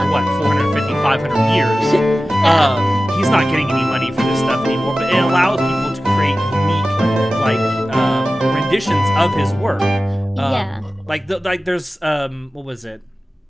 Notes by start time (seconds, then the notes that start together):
Already playing: F#2 B3 D4 F#4 B4 B5
0.26 D4 F#4 B4 C#5
0.41 G2 G3 A3 D4 G4 B4 B5
0.58 C#5 C#6
0.73 A3 D4 G4 E5 E6
0.77 B4
0.85 D3 B4 C#5 D5 E6
0.89 G3 A3 D4 G4 D6
1.20 D4 G4 B4
1.29 B5
1.35 A2 A3 C#4 E4 A4 A5
1.68 A3 C#4 E4 A4
1.82 D2 A2 D3 A3 C4 F#4
2.14 D3 A3 C4 F#4
2.29 G2 G3 B3 D4 G4 B4 B5
2.45 B3 D4 G4
2.60 G3 B3 D4 G4 C5 C6
2.76 G2 G3 B3 D4 G4 B4 B5
2.93 G3 B3 D4 G4
3.09 B3 D4 G4 D5 D6
3.23 C3 E3 G3 C4 E4 C5 C6
3.39 C4 E4 C5 C6
3.43 G3
3.54 E3 G3 C4 D5 D6
3.58 E4
3.70 C3 E3 G3 C4 E4 E5 E6
3.87 E3 G3 C4 E4
4.01 G3 C4 E4
4.16 C3 E3 A3 C4 E4 C5 C6
4.33 A3 C4 E4
4.48 E3 A3 C4 E4 D5 D6
4.64 C3 E3 A3 C4 E4 C5 C6
4.81 E3 A3 C4 E4
4.96 A3 C4 E4 E5 E6
5.12 C3 E3 G3 C4 E4 C5 C6
5.27 G3 C4 E4 E5 E6
5.42 E3 G3 C4 E4 D5 D6
5.58 C3 E3 G3 C4 E4 E5 E6
5.74 E3 G3 C4 E4
5.89 G3 C4 E4
6.04 G2 G3 B3 D4 G4 B4 B5
6.21 B3 D4 G4
6.36 G3 B3 D4 G4 C5 C6
6.51 G2 G3 B3 D4 G4 B4 B5
6.67 G3 B3 D4 G4
6.83 B3 D4 G4 D5 D6
6.96 A2 E3 A3 C4 E4 C5 C6
7.14 A3 C4 E4 C5 C6
7.29 E3 A3 C4 E4 D5 D6
7.45 A2 E3 A3 C4 E4 E5 E6
7.61 E3 A3 C4 E4
7.77 A3 C4 E4
7.92 C3 E3 G3 C4 G4 C5 C6
8.08 G3 C4 G4 C5
8.24 E3 G3 C4 G4 D5 D6
8.40 C3 E3 G3 C4 G4 C5 C6
8.52 E3 C5
8.57 G3 C4 G4
8.62 C5
8.70 G3 C4 G4
8.85 G2 G3 B3 D4 G4 B4 B5
9.02 B3 G4
9.17 G3 B3 D4 G4
9.31 G2 G3 B3 D4 G4
9.49 G3 B3 D4 G4
9.65 B3 D4 G4
9.79 G2 G3 B3 D4 G4 G5